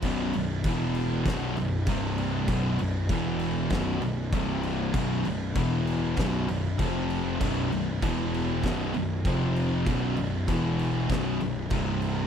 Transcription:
<<
  \new Staff \with { instrumentName = "Distorted electric guitar" } { \clef bass \time 4/4 \key e \dorian \tempo 4 = 98 <b,, fis, b,>8 <b,, fis,>8 <e, b, e>4 <b,, fis, b,>8 <b,, fis,>8 <c, g, c>4 | <b,, fis, b,>8 <b,, fis,>8 <e, b, e>4 <b,, fis, b,>8 <b,, fis,>8 <c, g, c>4 | <b,, fis, b,>8 <b,, fis,>8 <e, b, e>4 <b,, fis, b,>8 <b,, fis,>8 <f, c f>4 | <b,, fis, b,>8 <b,, fis,>8 <e, b, e>4 <b,, fis, b,>8 <b,, fis,>8 <f, c f>4 |
<b,, fis, b,>8 <b,, fis,>8 <e, b, e>4 <b,, fis, b,>8 <b,, fis,>8 <c, g, c>4 | }
  \new Staff \with { instrumentName = "Distorted electric guitar" } { \clef bass \time 4/4 \key e \dorian <b,, fis, b,>8 <b,, fis,>8 <e, b, e>4 <b,, fis, b,>8 <b,, fis,>8 <c, g, c>4 | <b,, fis, b,>8 <b,, fis,>8 <e, b, e>4 <b,, fis, b,>8 <b,, fis,>8 <c, g, c>4 | <b,, fis, b,>8 <b,, fis,>8 <e, b, e>4 <b,, fis, b,>8 <b,, fis,>8 <f, c f>4 | <b,, fis, b,>8 <b,, fis,>8 <e, b, e>4 <b,, fis, b,>8 <b,, fis,>8 <f, c f>4 |
<b,, fis, b,>8 <b,, fis,>8 <e, b, e>4 <b,, fis, b,>8 <b,, fis,>8 <c, g, c>4 | }
  \new Staff \with { instrumentName = "Distorted electric guitar" } { \clef bass \time 4/4 \key e \dorian <b,, fis, b,>8 <b,, fis,>8 <e, b, e>4 <b,, fis, b,>8 <b,, fis,>8 <c, g, c>4 | <b,, fis, b,>8 <b,, fis,>8 <e, b, e>4 <b,, fis, b,>8 <b,, fis,>8 <c, g, c>4 | <b,, fis, b,>8 <b,, fis,>8 <e, b, e>4 <b,, fis, b,>8 <b,, fis,>8 <f, c f>4 | <b,, fis, b,>8 <b,, fis,>8 <e, b, e>4 <b,, fis, b,>8 <b,, fis,>8 <f, c f>4 |
<b,, fis, b,>8 <b,, fis,>8 <e, b, e>4 <b,, fis, b,>8 <b,, fis,>8 <c, g, c>4 | }
  \new Staff \with { instrumentName = "Picked electric bass" } { \clef bass \time 4/4 \key e \dorian b,,,8 b,,,8 e,,4 b,,,8 b,,,8 c,,4 | b,,,8 b,,,8 e,,4 b,,,8 b,,,8 c,,4 | b,,,8 b,,,8 e,,4 b,,,8 b,,,8 f,,4 | b,,,8 b,,,8 e,,4 b,,,8 b,,,8 f,,4 |
b,,,8 b,,,8 e,,4 b,,,8 b,,,8 c,,4 | }
  \new DrumStaff \with { instrumentName = "Drums" } \drummode { \time 4/4 <cymc bd>8 cymc8 <cymc bd>8 cymc8 <cymc bd sn>8 cymc8 <cymc bd>8 cymc8 | <cymc bd>8 cymc8 <cymc bd>8 cymc8 <cymc bd sn>8 cymc8 <cymc bd>8 cymc8 | <cymc bd>8 cymc8 <cymc bd>8 cymc8 <cymc bd sn>8 cymc8 <cymc bd>8 cymc8 | <cymc bd>8 cymc8 <cymc bd>8 cymc8 <cymc bd sn>8 cymc8 <cymc bd>8 cymc8 |
<cymc bd>8 cymc8 <cymc bd>8 cymc8 <cymc bd sn>8 cymc8 <cymc bd>8 cymc8 | }
>>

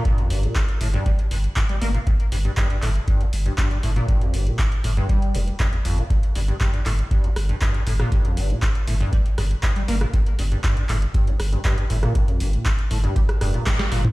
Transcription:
<<
  \new Staff \with { instrumentName = "Acid bass" } { \clef bass \time 4/4 \key g \minor \tempo 4 = 119 g,16 f,16 g,16 bes,16 g,16 r16 a,16 g,16 g16 r16 g,16 r16 g,16 g16 bes16 bes,16 | g,16 r16 g,16 g,16 g,16 g,16 a,16 r16 g,16 f,16 r16 g,16 g,16 g,16 a,16 bes,16 | g,16 f,16 g,16 bes,16 g,16 r16 a,16 g,16 g8 g,16 r16 g,16 f,16 f,16 c16 | g,16 r16 g,16 g,16 g,16 g,16 a,16 r16 g,16 f,16 r16 g,16 g,16 g,16 a,16 bes,16 |
g,16 f,16 g,16 bes,16 g,16 r16 a,16 g,16 g16 r16 g,16 r16 g,16 g16 bes16 bes,16 | g,16 r16 g,16 g,16 g,16 g,16 a,16 r16 g,16 f,16 r16 g,16 g,16 g,16 a,16 bes,16 | r16 f,16 g,16 bes,16 g,16 r16 a,16 g,16 g16 r16 g,16 bes,16 g,16 g16 bes,16 f,16 | }
  \new Staff \with { instrumentName = "Sub bass" } { \clef bass \time 4/4 \key g \minor r8 g,,8 r8 g,,8 r8 g,,8 r8 g,,8 | r8 g,,8 r8 g,,8 r8 g,,8 r8 g,,8 | r8 g,,8 r8 g,,8 r8 f,,8 r8 g,,8 | r8 g,,8 r8 g,,8 r8 g,,8 r8 g,,8 |
r8 g,,8 r8 g,,8 r8 g,,8 r8 g,,8 | r8 g,,8 r8 g,,8 r8 g,,8 r8 g,,8 | r8 g,,8 r8 g,,8 r8 f,,8 r8 g,,8 | }
  \new DrumStaff \with { instrumentName = "Drums" } \drummode { \time 4/4 <hh bd>16 hh16 hho16 hh16 <hc hh bd>16 hh16 hho16 hh16 <hh bd>16 hh16 hho16 hh16 <hc hh bd>16 hh16 hho16 hh16 | <hh bd>16 hh16 hho16 hh16 <hc hh bd>16 hh16 <hc hho>16 hh16 <hh bd>16 hh16 hho16 hh16 <hc hh bd>16 hh16 hho16 hh16 | <hh bd>16 hh16 hho16 hh16 <hc hh bd>16 hh16 hho16 hh16 <hh bd>16 hh16 hho16 hh16 <hc hh bd>16 hh16 hho16 hh16 | <hh bd>16 hh16 hho16 hh16 <hc hh bd>16 hh16 <hc hho>16 hh16 <hh bd>16 hh16 <hho ss>16 hh16 <hc hh bd>16 hh16 hho16 <hh ss>16 |
<hh bd>16 hh16 hho16 hh16 <hc hh bd>16 hh16 hho16 hh16 <hh bd>16 hh16 <hho ss>16 hh16 <hc hh bd>16 hh16 hho16 ss16 | <hh bd>16 hh16 hho16 hh16 <hc hh bd>16 hh16 <hc hho>16 hh16 <hh bd>16 hh16 <hho ss>16 hh16 <hc hh bd>16 hh16 hho16 <hh ss>16 | <hh bd>16 hh16 hho16 hh16 <hc hh bd>16 hh16 hho16 hh16 <hh bd>16 <hh ss>16 <hho ss>16 hh16 <hc hh bd sn>16 <hh sn>16 hho16 toml16 | }
>>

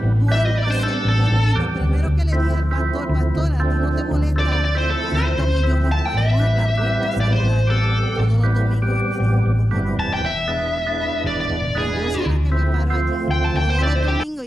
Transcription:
<<
  \new Staff \with { instrumentName = "Lead electric guitar" } { \time 4/4 \key a \minor \tempo 4 = 118 r8 e''16 dis''16 d''16 c''16 a'8 a'4 r4 | r1 | r8 d''16 d''16 d''16 c''16 a'8 c''4 r8 a''16 g''16 | e''2 d''16 c''8. a'4 |
r2. r8 a''16 g''16 | e''2 d''16 d''8. gis'4 | r2 g''16 a''16 g''16 c''16 d''16 c''16 g'16 a'16 | }
  \new Staff \with { instrumentName = "Tonewheel organ" } { \time 4/4 \key a \minor <g b c' e'>16 r16 <g b c' e'>8 r16 <g b c' d'>4. r16 <g b c' g'>4 | r8 <f a c' e'>8 r16 <f a c' e'>4. r16 <f a c' d'>4~ | <f a c' d'>16 r16 <f a c' d'>8 r16 <f a c' e'>4. r16 <f a c' e'>4 | r8 <g b c' e'>8 r16 <g b c' e'>4. r16 <g b c' g'>4~ |
<g b c' g'>16 r16 <g b c' e'>8 r16 <g b c' g'>4. r16 <g b c' e'>4 | r8 <gis b d' e'>8 r16 <gis b d' e'>4. r16 <gis b d' e'>4 | r8 <f a c' e'>8 r16 <f a c' f'>4. r16 <f a c' e'>4 | }
  \new Staff \with { instrumentName = "Fingered electric bass" } { \clef bass \time 4/4 \key a \minor a,,2 a,,8 a,,8 e,8 d,8 | d,2 d,8 d,4. | d,2 d,8 d,4. | a,,2 a,,8 a,,4. |
a,,2 a,,8 a,,8 g,,8 e,,8 | e,,2 e,,8 e,,4. | d,2 d,8 d,4. | }
>>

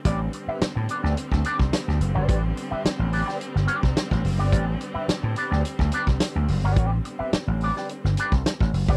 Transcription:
<<
  \new Staff \with { instrumentName = "Clean electric guitar" } { \time 4/4 \key a \minor \tempo 4 = 107 <c' g' b' d''>16 r8 <c' g' b' e''>16 r8 <c' g' b' d''>16 <c' g' b' d''>16 r8 <c' g' b' d''>16 r4 <c' g' b' d''>16 | <c' g' b' d''>16 r8 <c' g' b' e''>16 r8 <c' g' b' d''>16 <c' g' b' d''>16 r8 <c' g' b' d''>16 r4 <c' g' b' d''>16 | <c' g' b' d''>16 r8 <c' g' b' e''>16 r8 <c' g' b' d''>16 <c' g' b' d''>16 r8 <c' g' b' d''>16 r4 <c' g' b' d''>16 | <c' g' b' d''>16 r8 <c' g' b' e''>16 r8 <c' g' b' d''>16 <c' g' b' d''>16 r8 <c' g' b' d''>16 r4 <c' g' b' d''>16 | }
  \new Staff \with { instrumentName = "String section" } { \time 4/4 \key a \minor <d g b c'>1~ | <d g b c'>1~ | <d g b c'>1~ | <d g b c'>1 | }
  \new Staff \with { instrumentName = "Slap bass" } { \clef bass \time 4/4 \key a \minor a,,8 r8. a,16 r16 d,16 r16 d,16 r16 c,16 r16 d,16 fis,,16 g,,16 | a,,8 r8. a,,8 r8 g,,16 r16 c,16 r16 a,,16 fis,,16 g,,16 | a,,8 r8. a,16 r16 d,16 r16 d,16 r16 c,16 r16 d,16 fis,,16 g,,16 | a,,8 r8. a,,8 r8 g,,16 r16 c,16 r16 a,,16 fis,,16 g,,16 | }
  \new DrumStaff \with { instrumentName = "Drums" } \drummode { \time 4/4 <hh bd>8 hh8 <hh sn>8 hh16 sn16 hh16 <bd sn>16 hh16 <bd sn>16 <hh sn>16 sn16 hh8 | <hh bd>8 hh8 <hh sn>8 hho16 sn16 hh16 sn16 hh16 <bd sn>16 <hh sn>16 <bd sn>16 hho8 | <hh bd>8 hh8 <hh sn>8 hh16 sn16 hh16 <bd sn>16 hh16 <bd sn>16 <hh sn>8 hho8 | <hh bd>8 hh8 <hh sn>8 hho16 sn16 hh16 sn16 hh16 <bd sn>16 <hh sn>16 <bd sn>16 hho16 bd16 | }
>>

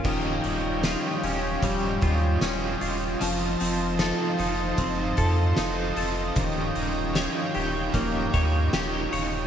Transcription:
<<
  \new Staff \with { instrumentName = "Analog synth pad" } { \time 4/4 \key ees \mixolydian \tempo 4 = 76 << { <des'' g''>1 | <c'' a''>1 | <des'' g''>1 | } \\ { <f' ees''>1~ | <f' ees''>1~ | <f' ees''>1 | } >> }
  \new Staff \with { instrumentName = "Clean electric guitar" } { \time 4/4 \key ees \mixolydian ees8 g8 f'8 des'8 g8 f'8 des'8 f'8 | f8 c'8 a'8 ees'8 c'8 a'8 ees'8 a'8 | ees8 ees'8 des''8 g'8 bes8 des''8 g'8 des''8 | }
  \new Staff \with { instrumentName = "Overdriven electric guitar" } { \time 4/4 \key ees \mixolydian <ees f des' f' g'>8 <des' f' g'>8 <ees f des' f' g'>8 <des' f' g'>8 <f des' f' g'>8 <des' f' g'>8 <ees f des' f' g'>8 <des' f' g'>8 | <f c' ees' a'>8 <c' ees' a'>8 <f c' ees' a'>8 <c' ees' a'>8 <f c' ees' a'>8 <c' ees' a'>8 <f c' ees' a'>8 <c' ees' a'>8 | <ees f des' ees' g'>8 <des' ees' g'>8 <ees f des' ees' g'>8 <des' ees' g'>8 <f des' ees' g'>8 <des' ees' g'>8 <ees f des' ees' g'>8 <des' ees' g'>8 | }
  \new Staff \with { instrumentName = "Sub bass" } { \clef bass \time 4/4 \key ees \mixolydian ees,,8 ees,,8. r16 ees,,8 ees,,8 ees,8 ees,,8 ees,,8 | f,,8 f,,8. r16 f,,8 f,,8 f,8 f,,8 f,,8 | ees,,8 ees,,8. r16 ees,,8 ees,,8 ees,8 ees,,8 ees,,8 | }
  \new DrumStaff \with { instrumentName = "Drums" } \drummode { \time 4/4 <cymc bd>8 hh8 <hh sn tamb>8 hh8 <hh bd>8 <hh bd>8 <hh sn tamb>8 hh8 | hh8 hh8 <hh sn tamb>8 hh8 <hh bd>8 <hh bd>8 <hh sn tamb>8 hh8 | <hh bd>8 hh8 <hh sn tamb>8 hh8 <hh bd>8 <hh bd>8 <hh sn tamb>8 hh8 | }
>>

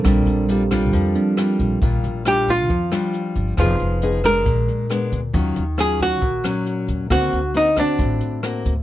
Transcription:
<<
  \new Staff \with { instrumentName = "Hollow-body jazz guitar" } { \time 4/4 \key bes \major \tempo 4 = 136 r1 | r4 g'8 f'2 r8 | f'4. bes'2 r8 | r4 aes'8 ges'2 r8 |
fis'4 ees'8 d'2 r8 | }
  \new Staff \with { instrumentName = "Tine electric piano" } { \time 4/4 \key bes \major << { a'4 g'4. r4. | r1 | r1 | r1 |
r1 | } \\ { <g c' d'>2~ <g c' d'>8 <g c' d'>8 r4 | r1 | r1 | r1 |
r1 | } >> }
  \new Staff \with { instrumentName = "Nylon-string guitar" } { \time 4/4 \key bes \major << { <g d' f'>4 <g d' f'>8 <g d' f'>4. <g d' f'>4 | <g d' f'>4 <g d' f'>4 r8 <g d' f'>4. | <ces' ees' aes'>4 <ces' ees' aes'>8 <aes d'>4. <aes ces' d'>8 r8 | <ges des' f'>8 r8 <ges des' f'>4 r8 <ges des'>4. |
<bes c' fis'>8 r8 <bes c' fis'>8 <c' fis'>4. <bes c' fis'>8 r8 | } \\ { bes,2 f2 | bes,2 f2 | f2 bes,2 | ees2 bes,2 |
d2 a,2 | } >> }
  \new Staff \with { instrumentName = "Upright bass" } { \clef bass \time 4/4 \key bes \major bes,,8 bes,,4. f,8 r4 bes,,8 | bes,,8 bes,,4. f,8 r4 g,,8 | f,,8 f,,4. bes,,8 r4 d,8 | ees,8 ees,4. bes,,8 r4 ees,8 |
d,8 d,4. a,,8 r4 d,8 | }
  \new DrumStaff \with { instrumentName = "Drums" } \drummode { \time 4/4 <hh bd ss>8 hh8 hh8 <hh bd ss>8 <hh bd>8 hh8 <hh ss>8 <hh bd>8 | <hh bd>8 hh8 <hh ss>8 <hh bd>8 <hh bd>8 <hh ss>8 hh8 <hh bd>8 | <hh bd ss>8 hh8 hh8 <hh bd ss>8 <hh bd>8 hh8 <hh ss>8 <hh bd>8 | <hh bd>8 hh8 <hh ss>8 <hh bd>8 <hh bd>8 <hh ss>8 hh8 <hh bd>8 |
<hh bd ss>8 hh8 hh8 <hh bd ss>8 <hh bd>8 hh8 <hh ss>8 <hh bd>8 | }
>>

